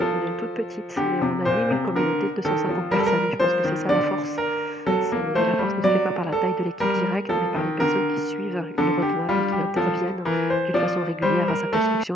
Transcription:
0.00 0.94 F3 medium
0.00 0.94 A4 medium
0.96 1.20 D3 medium
0.96 1.27 G4 medium
1.21 1.45 C3 medium
1.45 1.69 A#2 medium
1.45 1.76 C5 medium
1.71 1.94 C3 medium
1.96 2.25 D3 medium
1.96 2.26 A#4 medium
2.45 2.68 D#3 medium
2.45 2.74 A4 medium
2.69 2.92 F3 medium
2.91 3.21 G3 medium
2.91 2.96 A#4 medium
2.99 3.06 A4 medium
3.06 3.27 A#4 medium
3.39 3.63 F3 medium
3.39 3.70 C5 medium
3.64 3.88 D#3 medium
3.89 4.83 D3 medium
3.89 4.19 D5 medium
4.38 4.68 A#4 medium
4.87 5.10 F#3 medium
4.87 5.16 A4 medium
5.12 5.35 A#3 medium
5.35 5.58 A3 medium
5.35 5.65 C5 medium
5.59 5.82 G3 medium
5.84 6.78 F#3 medium
5.84 6.14 D5 medium
6.32 6.62 A4 medium
6.80 7.11 G3 medium
6.80 7.11 A#4 medium
7.29 7.53 F3 medium
7.29 7.60 A4 medium
7.56 7.79 D#3 medium
7.80 8.75 D3 medium
7.80 8.75 A#4 medium
8.78 9.08 D3 medium
8.78 9.01 A4 medium
9.02 9.26 G4 medium
9.29 9.59 G3 medium
9.29 9.51 F4 medium
9.52 9.75 G4 medium
9.76 10.07 F3 medium
9.76 10.07 A4 medium
10.25 10.56 E3 medium
10.25 10.49 A#4 medium
10.50 10.73 C5 medium
10.74 11.04 F3 medium
10.74 11.05 D5 medium
11.22 11.53 G3 medium
11.22 11.46 C5 medium
11.48 11.72 A#4 medium
11.73 12.03 A3 medium
11.73 12.04 A4 medium

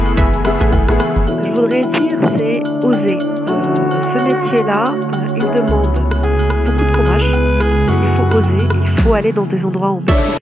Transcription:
0.00 0.15 F#1 loud
0.00 1.25 E3 medium
0.00 0.45 A3 medium
0.00 1.25 A3 medium
0.00 0.45 B3 medium
0.00 1.25 B3 medium
0.00 0.46 E4 medium
0.00 0.46 G#4 loud
0.00 1.25 G#5 medium
0.05 high agogo medium
0.05 shaker soft
0.17 0.57 F#1 loud
0.17 0.33 G#4 medium
0.17 0.33 A4 medium
0.17 0.33 B4 medium
0.17 0.34 E5 loud
0.17 kick loud
0.17 shaker medium
0.33 shaker medium
0.45 0.79 A3 medium
0.45 0.79 B3 medium
0.45 0.79 E4 medium
0.45 0.79 G#4 loud
0.45 cross-stick loud
0.45 high agogo medium
0.45 shaker medium
0.60 0.71 A1 medium
0.60 0.72 G#4 medium
0.60 0.73 A4 medium
0.60 0.73 B4 medium
0.60 0.73 E5 medium
0.60 shaker medium
0.72 0.87 F#1 loud
0.72 kick medium
0.72 high agogo medium
0.72 low woodblock medium
0.72 shaker medium
0.88 0.99 A1 medium
0.88 1.20 A3 medium
0.88 1.21 B3 medium
0.88 1.21 E4 medium
0.88 1.21 G#4 medium
0.88 cross-stick medium
0.88 shaker medium
1.00 cross-stick medium
1.00 high agogo medium
1.00 shaker loud
1.16 1.26 F#1 medium
1.16 shaker soft
1.27 3.43 B2 medium
1.27 5.36 D3 medium
1.27 5.36 A3 medium
1.27 3.44 D4 medium
1.27 3.45 E4 medium
1.27 1.79 E4 medium
1.27 3.44 E4 medium
1.27 3.45 A4 medium
1.27 5.36 C#5 medium
1.27 3.44 C#5 medium
1.27 high agogo medium
1.27 shaker medium
1.43 shaker medium
1.55 shaker medium
1.71 high agogo medium
1.71 shaker soft
1.83 2.40 E4 medium
1.83 low woodblock medium
1.83 shaker medium
1.99 high agogo medium
1.99 shaker medium
2.10 shaker medium
2.26 high agogo medium
2.26 shaker soft
2.38 3.50 D4 medium
2.38 shaker medium
2.54 shaker medium
2.65 high agogo medium
2.65 shaker medium
2.81 shaker soft
2.93 high agogo medium
2.93 low woodblock medium
2.93 shaker medium
3.08 shaker medium
3.20 high agogo medium
3.20 shaker medium
3.36 shaker soft
3.47 5.36 B2 medium
3.47 5.36 C#4 medium
3.47 5.37 D4 medium
3.47 5.37 E4 medium
3.47 5.38 F#4 medium
3.47 5.13 F#4 loud
3.47 5.37 A4 medium
3.47 high agogo medium
3.47 shaker medium
3.63 shaker medium
3.75 shaker medium
3.91 high agogo medium
3.91 shaker soft
4.03 low woodblock medium
4.03 shaker medium
4.19 high agogo medium
4.19 shaker medium
4.30 shaker medium
4.46 high agogo medium
4.46 shaker soft
4.58 shaker medium
4.74 shaker medium
4.85 high agogo medium
4.85 shaker medium
5.02 shaker soft
5.13 high agogo medium
5.13 low woodblock medium
5.13 shaker medium
5.28 shaker medium
5.40 7.86 C#3 medium
5.40 7.86 G#3 medium
5.40 7.56 B3 medium
5.40 8.95 B3 medium
5.40 7.57 C#4 medium
5.40 5.48 D#4 medium
5.40 7.86 E4 medium
5.40 7.57 G#4 medium
5.40 high agogo medium
5.40 shaker medium
5.48 7.60 E4 medium
5.56 shaker soft
5.68 7.84 C#2 medium
5.68 high agogo medium
5.68 shaker medium
5.84 shaker medium
5.96 shaker medium
6.11 cross-stick medium
6.11 high agogo medium
6.11 shaker soft
6.23 6.74 G#4 medium
6.23 low woodblock medium
6.23 shaker medium
6.39 high agogo medium
6.39 shaker medium
6.50 cross-stick medium
6.50 shaker medium
6.66 high agogo medium
6.66 shaker soft
6.78 7.23 G#4 loud
6.78 shaker medium
6.94 cross-stick medium
6.94 shaker medium
7.06 high agogo medium
7.06 shaker medium
7.22 7.63 B4 loud
7.22 shaker soft
7.33 high agogo medium
7.33 low woodblock medium
7.33 shaker medium
7.49 shaker medium
7.60 7.90 G#4 medium
7.60 cross-stick medium
7.60 high agogo medium
7.60 shaker medium
7.77 shaker soft
7.87 8.96 F#2 medium
7.87 8.97 E3 medium
7.87 8.96 A3 medium
7.87 8.97 A3 medium
7.87 8.96 B3 medium
7.87 8.96 E4 medium
7.87 8.43 F#4 medium
7.87 8.97 G#4 medium
7.87 high agogo medium
7.87 shaker medium
8.04 shaker medium
8.16 shaker medium
8.31 cross-stick medium
8.31 high agogo medium
8.31 shaker soft
8.43 low woodblock medium
8.43 shaker medium
8.59 high agogo medium
8.59 shaker medium
8.70 cross-stick medium
8.70 shaker medium
8.86 high agogo medium
8.86 shaker soft
8.98 kick loud
8.98 snare medium
10.08 10.38 D3 medium
10.08 10.38 A3 medium
10.08 10.38 B3 medium
10.08 10.38 D4 medium
10.08 10.38 E4 medium
10.08 10.38 A4 medium
10.08 10.38 A4 loud
10.08 10.38 C#5 medium
10.08 10.38 D5 medium
10.08 10.38 E5 loud
10.08 kick loud
10.08 downlifter medium
10.08 shaker medium
10.24 shaker medium

